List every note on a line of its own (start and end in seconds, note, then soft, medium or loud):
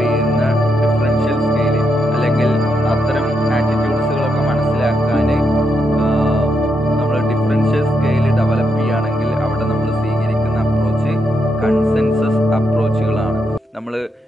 0.00 13.58 D2 medium
0.00 13.58 A2 medium
0.00 13.58 D3 medium
0.00 13.58 G3 medium
0.00 13.58 D4 medium
0.00 13.58 A4 medium
0.00 1.22 D5 medium
0.00 13.58 D5 medium
0.00 2.18 F5 medium
5.14 12.22 D2 soft
11.62 13.58 A3 medium